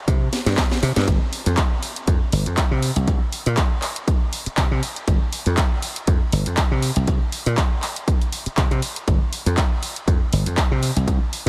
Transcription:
0.08 0.27 C3 medium
0.08 kick loud
0.08 closed hi-hat medium
0.33 snare medium
0.33 open hi-hat loud
0.46 0.55 G2 loud
0.46 snare medium
0.46 closed hi-hat medium
0.57 kick loud
0.57 snare medium
0.57 clap loud
0.57 closed hi-hat medium
0.71 snare medium
0.83 0.93 C3 medium
0.83 open hi-hat loud
0.96 1.05 G2 loud
0.96 snare medium
0.96 closed hi-hat medium
1.08 1.18 G1 loud
1.08 kick loud
1.08 closed hi-hat medium
1.33 open hi-hat loud
1.46 1.55 F2 medium
1.46 closed hi-hat medium
1.57 kick loud
1.57 clap loud
1.57 closed hi-hat medium
1.83 open hi-hat loud
1.96 closed hi-hat medium
2.07 2.18 F2 medium
2.07 kick loud
2.07 closed hi-hat medium
2.32 2.43 G1 medium
2.32 open hi-hat loud
2.46 2.55 F2 medium
2.46 closed hi-hat medium
2.57 kick loud
2.57 clap loud
2.57 closed hi-hat medium
2.71 2.90 C3 medium
2.83 open hi-hat loud
2.96 3.05 C2 medium
2.96 closed hi-hat medium
3.07 3.18 C2 loud
3.07 kick loud
3.07 closed hi-hat medium
3.33 open hi-hat loud
3.46 3.55 A#2 medium
3.46 closed hi-hat medium
3.57 kick loud
3.57 clap loud
3.57 closed hi-hat medium
3.82 clap medium
3.82 open hi-hat loud
3.96 closed hi-hat medium
4.08 kick loud
4.08 closed hi-hat medium
4.33 open hi-hat loud
4.46 muted slap bass stroke soft
4.46 closed hi-hat medium
4.57 4.68 C3 loud
4.57 kick loud
4.57 clap loud
4.57 closed hi-hat medium
4.71 4.80 C3 medium
4.83 open hi-hat loud
4.96 closed hi-hat medium
5.08 5.18 G1 loud
5.08 kick loud
5.08 closed hi-hat medium
5.33 open hi-hat loud
5.46 5.55 F2 medium
5.46 closed hi-hat medium
5.57 kick loud
5.57 clap loud
5.57 closed hi-hat medium
5.82 open hi-hat loud
5.96 closed hi-hat medium
6.07 6.18 F2 medium
6.07 kick loud
6.07 closed hi-hat medium
6.32 6.43 G1 medium
6.32 open hi-hat loud
6.46 6.55 F2 medium
6.46 closed hi-hat medium
6.57 kick loud
6.57 clap loud
6.57 closed hi-hat medium
6.71 6.90 C3 medium
6.83 open hi-hat loud
6.96 7.05 C2 medium
6.96 closed hi-hat medium
7.08 7.18 C2 loud
7.08 kick loud
7.08 closed hi-hat medium
7.32 open hi-hat loud
7.46 7.55 A#2 medium
7.46 closed hi-hat medium
7.57 kick loud
7.57 clap loud
7.57 closed hi-hat medium
7.82 clap medium
7.82 open hi-hat loud
7.96 closed hi-hat medium
8.08 kick loud
8.08 closed hi-hat medium
8.22 closed hi-hat soft
8.33 open hi-hat loud
8.46 muted slap bass stroke soft
8.46 closed hi-hat soft
8.57 8.68 C3 loud
8.57 kick loud
8.57 clap loud
8.57 closed hi-hat medium
8.71 8.80 C3 medium
8.71 closed hi-hat soft
8.82 open hi-hat loud
8.96 closed hi-hat medium
9.08 9.18 G1 loud
9.08 kick loud
9.08 closed hi-hat medium
9.33 open hi-hat loud
9.46 9.55 F2 medium
9.46 closed hi-hat medium
9.57 kick loud
9.57 clap loud
9.57 closed hi-hat medium
9.83 open hi-hat loud
9.96 closed hi-hat medium
10.08 10.18 F2 medium
10.08 kick loud
10.08 closed hi-hat medium
10.33 10.43 G1 medium
10.33 open hi-hat loud
10.46 10.55 F2 medium
10.46 closed hi-hat medium
10.57 kick loud
10.57 clap loud
10.57 closed hi-hat medium
10.71 10.90 C3 medium
10.83 open hi-hat loud
10.96 11.05 C2 medium
10.96 closed hi-hat medium
11.08 11.18 C2 loud
11.08 kick loud
11.08 closed hi-hat medium
11.33 open hi-hat loud

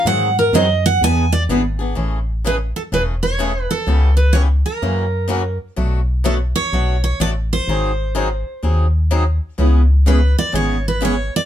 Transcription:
0.05 0.52 G#2 medium
0.05 0.28 D#3 medium
0.05 0.28 F#3 medium
0.05 0.28 C4 medium
0.05 0.28 D#4 medium
0.05 0.28 G#4 medium
0.05 0.36 F#5 loud
0.39 0.54 A#4 medium
0.53 0.99 F#2 loud
0.53 0.65 D#3 medium
0.53 0.65 F#3 medium
0.53 0.66 C4 medium
0.53 0.66 D#4 loud
0.53 0.66 G#4 loud
0.53 0.84 D#5 loud
0.86 1.01 F#5 loud
1.01 1.47 E2 medium
1.01 1.24 E3 medium
1.01 1.24 B3 medium
1.01 1.24 D4 medium
1.01 1.24 G#4 medium
1.01 1.24 B4 medium
1.01 1.32 G#5 loud
1.32 1.42 D5 loud
1.49 1.95 G#1 medium
1.49 1.60 E3 medium
1.49 1.61 B3 medium
1.49 1.61 D4 loud
1.49 1.61 G#4 loud
1.49 1.62 B4 medium
1.79 1.96 B3 soft
1.79 1.96 D4 medium
1.79 1.95 G#4 medium
1.95 2.73 A1 medium
1.95 2.17 C#3 medium
1.95 2.18 E3 medium
1.95 2.18 A3 medium
1.95 2.18 C#4 medium
1.95 2.18 G#4 medium
2.44 2.56 C#3 medium
2.44 2.56 E3 medium
2.44 2.56 A3 medium
2.44 2.57 C#4 medium
2.44 2.56 G#4 loud
2.44 2.55 B4 medium
2.76 2.81 A4 medium
2.92 3.68 E1 medium
2.92 3.14 C#3 medium
2.92 3.14 E3 medium
2.92 3.14 A3 medium
2.92 3.14 C#4 medium
2.92 3.14 G#4 medium
2.92 3.02 B4 medium
3.23 3.72 C#5 medium
3.39 3.51 C#3 medium
3.39 3.51 E3 medium
3.39 3.51 A3 medium
3.39 3.51 C#4 medium
3.39 3.51 G#4 loud
3.71 4.16 A4 medium
3.87 4.63 C#2 medium
3.87 4.09 C#3 medium
3.87 4.09 E3 medium
3.87 4.09 B3 medium
3.87 4.09 C#4 medium
3.87 4.09 G4 medium
4.17 4.35 B4 medium
4.33 4.46 C#3 medium
4.33 4.46 E3 medium
4.33 4.46 B3 medium
4.33 4.46 C#4 medium
4.33 4.46 G4 medium
4.33 4.41 C#5 medium
4.66 5.57 A#4 medium
4.82 5.59 F#2 medium
4.82 5.04 C#3 medium
4.82 5.04 E3 medium
4.82 5.04 A#3 medium
4.82 5.04 C#4 medium
4.82 5.04 F#4 medium
5.28 5.40 C#3 medium
5.28 5.41 E3 medium
5.28 5.41 A#3 loud
5.28 5.41 C#4 medium
5.28 5.41 F#4 loud
5.76 6.54 B1 medium
5.76 5.99 B2 medium
5.76 5.99 F#3 medium
5.76 5.99 A3 medium
5.76 5.99 D4 medium
5.76 5.99 F#4 medium
6.24 6.36 B2 medium
6.24 6.37 F#3 medium
6.24 6.37 A3 medium
6.24 6.37 D4 loud
6.24 6.37 F#4 medium
6.24 6.34 A4 medium
6.56 7.03 C#5 medium
6.73 7.13 B1 medium
6.73 6.95 B2 medium
6.73 6.95 F#3 medium
6.73 6.95 A3 medium
6.73 6.95 D4 medium
6.73 6.95 F#4 medium
7.04 7.21 C#5 medium
7.20 7.61 A1 medium
7.20 7.32 B2 medium
7.20 7.32 F#3 medium
7.20 7.32 A3 medium
7.20 7.32 D4 loud
7.20 7.33 F#4 medium
7.20 7.29 D5 loud
7.53 8.91 C5 medium
7.68 8.44 G#1 medium
7.68 7.90 D#3 medium
7.68 7.91 F#3 medium
7.68 7.91 C4 medium
7.68 7.91 D#4 medium
7.68 7.91 G#4 medium
8.15 8.27 D#3 medium
8.15 8.27 F#3 medium
8.15 8.27 C4 medium
8.15 8.27 D#4 medium
8.15 8.27 G#4 medium
8.63 9.40 D#2 medium
8.63 8.85 D#3 soft
8.63 8.85 F#3 medium
8.63 8.85 C4 medium
8.63 8.86 D#4 medium
8.63 8.86 G#4 medium
9.11 9.23 D#3 medium
9.11 9.23 F#3 medium
9.11 9.23 C4 loud
9.11 9.23 D#4 medium
9.11 9.23 G#4 loud
9.58 10.35 C#2 loud
9.58 9.80 C#3 medium
9.58 9.80 E3 medium
9.58 9.81 G#3 medium
9.58 9.81 B3 medium
9.58 9.81 C#4 medium
9.58 9.81 E4 medium
9.58 9.81 G#4 medium
10.06 10.18 C#3 medium
10.06 10.18 E3 medium
10.06 10.18 G#3 medium
10.06 10.18 B3 medium
10.06 10.19 C#4 medium
10.06 10.19 E4 medium
10.06 10.19 G#4 medium
10.06 10.38 B4 medium
10.38 10.54 D5 loud
10.52 11.30 G#1 medium
10.52 10.75 C#3 medium
10.52 10.76 E3 medium
10.52 10.76 G#3 medium
10.52 10.76 B3 medium
10.52 10.76 C#4 medium
10.52 10.76 E4 medium
10.52 10.76 G#4 medium
10.52 10.87 C#5 medium
10.88 11.04 B4 medium
11.01 11.13 C#3 medium
11.01 11.14 E3 loud
11.01 11.13 G#3 medium
11.01 11.14 B3 medium
11.01 11.14 C#4 loud
11.01 11.13 E4 medium
11.01 11.14 G#4 medium
11.05 11.35 C#5 medium
11.36 11.45 D5 medium

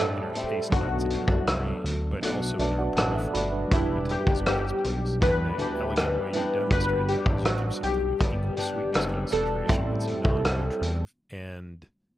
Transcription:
0.00 0.20 G2 medium
0.00 0.32 A2 medium
0.00 0.33 G3 medium
0.00 0.66 G3 medium
0.00 0.34 C4 medium
0.00 0.67 C4 soft
0.00 0.35 E4 medium
0.00 0.68 E4 medium
0.00 0.69 A4 medium
0.00 0.74 A4 medium
0.33 0.71 A2 soft
0.33 0.72 G3 medium
0.33 0.71 C4 medium
0.33 0.72 E4 medium
0.33 closed hi-hat medium
0.70 1.17 B1 loud
0.70 1.27 B2 medium
0.70 3.66 F#3 medium
0.70 1.28 A3 medium
0.70 3.67 B3 medium
0.70 1.28 D4 medium
0.70 2.56 D4 medium
0.70 1.43 F#4 medium
0.70 1.26 F#4 medium
0.70 kick medium
0.70 closed hi-hat medium
0.75 2.57 A4 medium
1.10 closed hi-hat soft
1.27 1.73 C2 medium
1.27 2.21 A3 soft
1.27 2.23 D4 soft
1.27 2.21 F#4 medium
1.27 kick medium
1.47 cross-stick medium
1.47 closed hi-hat medium
1.84 2.14 D2 medium
1.84 closed hi-hat medium
2.21 2.52 B1 medium
2.21 2.57 B2 medium
2.21 2.59 A3 medium
2.21 2.60 D4 medium
2.21 2.60 F#4 medium
2.21 closed hi-hat medium
2.58 2.89 B1 medium
2.58 2.95 B2 medium
2.58 2.96 A3 medium
2.58 2.78 D4 soft
2.58 2.97 D4 medium
2.58 2.98 F#4 medium
2.58 2.78 B4 medium
2.58 2.77 D5 medium
2.58 closed hi-hat soft
2.78 2.97 F#4 soft
2.78 2.96 D5 medium
2.78 2.95 F#5 medium
2.96 3.27 A1 medium
2.96 3.33 B2 medium
2.96 3.34 A3 medium
2.96 3.35 D4 medium
2.96 3.36 F#4 medium
2.96 3.15 A4 soft
2.96 3.14 F#5 medium
2.96 3.32 A5 medium
2.96 cross-stick medium
2.96 closed hi-hat medium
3.15 3.33 E5 medium
3.34 3.65 G1 medium
3.34 3.72 B2 medium
3.34 3.72 A3 medium
3.34 3.72 D4 medium
3.34 3.52 F#4 medium
3.34 3.73 F#4 medium
3.34 3.52 D5 medium
3.34 3.69 B5 medium
3.34 closed hi-hat medium
3.52 3.69 D4 medium
3.52 3.72 B4 medium
3.68 4.17 E1 loud
3.68 6.28 G3 medium
3.68 6.29 D4 soft
3.68 6.30 E4 soft
3.68 kick loud
3.68 closed hi-hat medium
3.72 4.28 E3 medium
3.72 4.28 B3 medium
3.72 4.28 D4 medium
3.72 4.11 E4 medium
3.72 4.26 G4 medium
4.09 4.47 G4 medium
4.09 closed hi-hat soft
4.27 4.72 G1 loud
4.27 5.22 B3 soft
4.27 5.23 D4 soft
4.27 5.24 G4 soft
4.27 kick medium
4.46 5.18 G4 medium
4.46 cross-stick medium
4.46 closed hi-hat medium
4.84 5.23 B1 medium
4.84 closed hi-hat soft
5.21 5.51 E2 medium
5.21 5.57 E3 medium
5.21 5.59 B3 medium
5.21 5.60 D4 medium
5.21 5.60 G4 medium
5.21 6.71 B4 loud
5.21 kick medium
5.21 closed hi-hat medium
5.58 6.18 D2 medium
5.58 5.95 E3 medium
5.58 5.96 B3 medium
5.58 5.97 D4 medium
5.58 5.98 G4 medium
5.58 closed hi-hat soft
5.96 6.32 E3 medium
5.96 6.34 B3 medium
5.96 6.35 D4 medium
5.96 6.35 G4 medium
5.96 cross-stick medium
5.96 closed hi-hat medium
6.33 6.71 E3 medium
6.33 6.67 G3 soft
6.33 6.71 B3 medium
6.33 6.68 D4 soft
6.33 6.72 D4 medium
6.33 6.71 E4 soft
6.33 6.71 B4 medium
6.33 closed hi-hat medium
6.37 6.73 G4 medium
6.68 7.16 G1 loud
6.68 9.64 G3 medium
6.68 7.27 G3 medium
6.68 9.65 D4 medium
6.68 9.66 F#5 soft
6.68 kick medium
6.68 closed hi-hat medium
6.72 7.28 B3 medium
6.72 7.28 D4 medium
6.72 7.28 F#4 medium
6.72 7.07 B4 loud
6.72 9.67 B4 medium
7.08 7.47 G4 medium
7.08 closed hi-hat soft
7.26 7.71 A1 medium
7.26 8.21 D4 soft
7.26 kick medium
7.31 8.19 B3 soft
7.45 7.84 F#4 medium
7.45 cross-stick medium
7.45 closed hi-hat medium
7.83 8.13 B1 medium
7.83 9.37 G4 medium
7.83 closed hi-hat soft
8.19 8.50 G1 medium
8.19 8.55 G3 medium
8.19 8.57 B3 medium
8.19 8.58 D4 medium
8.19 kick medium
8.19 closed hi-hat medium
8.57 8.88 G1 medium
8.57 8.91 G3 medium
8.57 8.93 B3 medium
8.57 8.94 D4 medium
8.57 closed hi-hat soft
8.92 9.25 F#1 loud
8.92 9.29 G3 medium
8.92 9.31 B3 medium
8.92 9.32 D4 medium
8.92 cross-stick medium
8.92 closed hi-hat medium
9.31 9.62 E1 medium
9.31 9.67 G3 soft
9.31 9.69 B3 soft
9.31 9.69 D4 medium
9.31 9.71 F#4 medium
9.31 11.05 A4 medium
9.31 closed hi-hat medium
9.67 10.14 A1 loud
9.67 10.25 A2 medium
9.67 11.05 G3 medium
9.67 10.25 G3 medium
9.67 11.05 C4 medium
9.67 10.24 C4 medium
9.67 10.22 E4 medium
9.67 11.05 E4 medium
9.67 kick medium
9.67 closed hi-hat medium
9.72 11.05 A4 medium
10.07 closed hi-hat soft
10.24 10.70 C2 medium
10.24 11.05 G3 soft
10.24 11.05 C4 soft
10.24 11.05 E4 medium
10.24 kick medium
10.45 cross-stick medium
10.45 closed hi-hat medium
10.81 11.05 E2 medium
10.81 closed hi-hat soft

